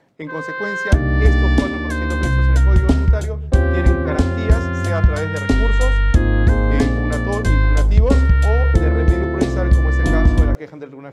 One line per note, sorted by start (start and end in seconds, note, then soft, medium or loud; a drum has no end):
0.29 0.95 C5 medium
0.91 1.55 C2 loud
0.91 1.18 A#3 medium
0.91 1.18 D4 medium
0.91 1.19 D#4 medium
0.91 1.19 G4 medium
0.91 1.92 D5 loud
0.91 kick loud
0.91 closed hi-hat medium
1.24 2.22 A#3 medium
1.24 2.22 D4 medium
1.24 2.23 D#4 medium
1.24 2.23 G4 medium
1.24 kick medium
1.24 closed hi-hat medium
1.58 2.20 D2 medium
1.58 snare loud
1.58 closed hi-hat medium
1.90 2.58 C5 loud
1.90 closed hi-hat medium
2.10 closed hi-hat soft
2.23 2.85 C2 loud
2.23 closed hi-hat medium
2.56 3.21 A#4 medium
2.56 closed hi-hat medium
2.76 kick medium
2.76 closed hi-hat soft
2.88 3.50 D2 medium
2.88 snare loud
2.88 closed hi-hat medium
3.08 kick medium
3.21 closed hi-hat medium
3.52 4.16 D#2 loud
3.52 3.79 C4 medium
3.52 3.79 C#4 medium
3.52 3.79 F4 medium
3.52 4.07 G4 medium
3.52 3.80 G4 medium
3.52 kick loud
3.52 closed hi-hat medium
3.85 4.83 C4 medium
3.85 4.83 C#4 medium
3.85 4.84 F4 medium
3.85 4.84 G4 medium
3.85 kick medium
3.85 closed hi-hat medium
4.06 5.19 F4 loud
4.19 4.84 F2 medium
4.19 snare loud
4.19 closed hi-hat medium
4.50 kick medium
4.50 closed hi-hat medium
4.84 5.46 G2 medium
4.84 closed hi-hat medium
5.04 kick medium
5.16 6.17 A#4 loud
5.16 closed hi-hat medium
5.36 closed hi-hat medium
5.49 6.11 G1 medium
5.49 snare loud
5.49 closed hi-hat medium
5.81 closed hi-hat medium
6.14 6.77 G#1 loud
6.14 6.40 A#3 medium
6.14 6.40 C4 medium
6.14 6.41 D#4 medium
6.14 6.41 F4 medium
6.14 6.50 G#4 loud
6.14 kick loud
6.14 closed hi-hat medium
6.46 7.44 A#3 medium
6.46 7.44 C4 medium
6.46 7.45 D#4 medium
6.46 7.45 G#4 medium
6.46 6.81 C5 medium
6.46 kick medium
6.46 closed hi-hat medium
6.79 7.42 A#1 medium
6.79 7.44 D5 loud
6.79 snare loud
6.79 closed hi-hat medium
7.13 closed hi-hat medium
7.33 closed hi-hat soft
7.44 8.07 G#1 medium
7.44 7.81 C5 loud
7.44 closed hi-hat medium
7.77 closed hi-hat medium
7.98 kick medium
8.10 8.72 C#2 medium
8.10 8.77 A#4 loud
8.10 snare loud
8.10 closed hi-hat medium
8.30 kick medium
8.42 closed hi-hat medium
8.73 9.37 D2 loud
8.73 9.00 A3 medium
8.73 9.01 C4 medium
8.73 9.01 E4 medium
8.73 9.02 F4 medium
8.73 9.40 A4 loud
8.73 kick loud
8.73 closed hi-hat medium
9.05 10.04 A3 medium
9.05 10.04 C4 medium
9.05 10.05 E4 medium
9.05 10.04 F4 medium
9.05 kick medium
9.05 closed hi-hat medium
9.40 10.02 C2 medium
9.40 10.55 D5 loud
9.40 snare loud
9.40 closed hi-hat medium
9.71 kick medium
9.71 closed hi-hat medium
10.03 10.55 G1 loud
10.03 10.55 B3 medium
10.03 10.55 D4 medium
10.03 10.55 D#4 medium
10.03 10.55 F4 medium
10.03 closed hi-hat medium
10.25 kick medium
10.25 snare soft
10.38 kick medium
10.38 closed hi-hat medium